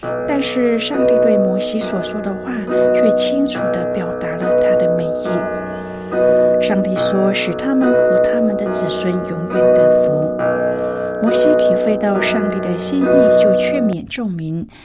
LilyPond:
\new Staff \with { instrumentName = "Harp" } { \time 4/4 \key b \major \tempo 4 = 69 b,,4 <b dis' fis'>4 fis,4 <b dis' fis'>4 | b,,4 <b dis' fis'>4 fis,4 <b dis' fis'>4 | b,,4 <b dis' fis'>4 fis,4 <b dis' fis'>4 | b,,4 <b dis' fis'>4 fis,4 <b dis' fis'>4 | }